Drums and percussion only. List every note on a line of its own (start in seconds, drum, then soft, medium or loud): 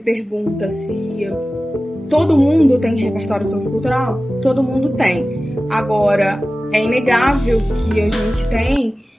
7.27 closed hi-hat medium
7.27 crash loud
7.60 closed hi-hat medium
7.91 cross-stick loud
8.12 snare loud
8.12 clap loud
8.12 closed hi-hat medium
8.45 closed hi-hat medium
8.66 closed hi-hat medium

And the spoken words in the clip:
pergunta se todo mundo tem repertório sociocultural, todo mundo tem. Agora, é inegável que a gente tem